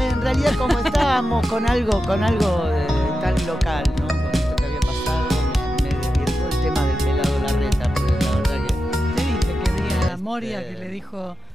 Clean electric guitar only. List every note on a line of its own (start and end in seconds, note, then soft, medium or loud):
0.00 0.43 A#4 loud
0.46 0.69 G#4 medium
0.71 0.93 G#4 medium
0.95 1.40 F#4 loud
1.44 1.68 G#4 medium
1.68 1.74 F#4 medium
1.92 2.89 F4 medium
2.89 4.30 D#4 medium
4.10 4.58 D#5 loud
4.58 5.03 B4 loud
5.07 5.31 B4 medium
5.31 5.54 G#4 medium
5.55 6.27 F#4 medium
6.27 6.51 G#4 medium
6.52 6.75 F#4 medium
6.76 7.69 G#4 medium
7.96 8.44 C#5 medium
8.45 8.92 A#4 medium
8.93 9.18 A#4 medium
9.17 9.63 G#4 medium
9.66 10.00 A#4 loud
10.02 10.07 C#5 medium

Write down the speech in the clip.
en realidad como estábamos con algo, con algo de- tan local, ¿no? Con esto que había pasado, me, me desvirtuó el tema del pelado Larreta, pues la verdad que Te dije que vi a Este- Moria que le dijo...